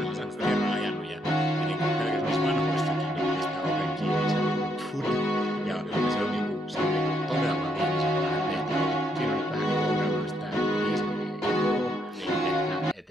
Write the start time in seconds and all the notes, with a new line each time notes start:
Already playing: D#3 G#3 B3 F#4
0.40 D#3 G#3 B3 F#4
1.23 D#3 C#4 F4 F#4
1.78 D#3 C#4 F4 F#4
2.25 D#3 C#4 F4 F#4
3.16 D#3 C#4 F4 F#4
3.63 D#3 C#4 F4 F#4
3.99 D#3 G#3 B3 F#4
5.01 D#3 G#3 B3 F#4
5.92 D#3 G#3 B3 F#4
6.75 D#3 C#4 F4 F#4
7.30 D#3 C#4 F4 F#4
7.77 D#3 C#4 F4 F#4
8.68 D#3 C#4 F4 F#4
9.14 D#3 C#4 F4 F#4
9.51 D#3 G#3 B3 F#4
10.53 D#3 G#3 B3 F#4
11.44 D#3 G#3 B3 F#4
12.27 D#3 C#4 F4 F#4
12.81 D#3 C#4 F4 F#4